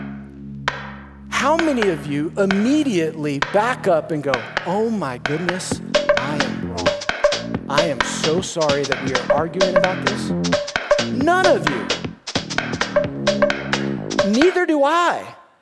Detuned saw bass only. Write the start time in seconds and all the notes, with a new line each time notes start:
Already playing: C#2
2.05 D#1
5.71 F1
6.63 F2
7.32 A#1
7.54 F1
8.69 D#1
9.38 F1
10.29 F2
10.98 A#1
11.21 F1
12.35 D#1
13.04 C#2
13.96 G#1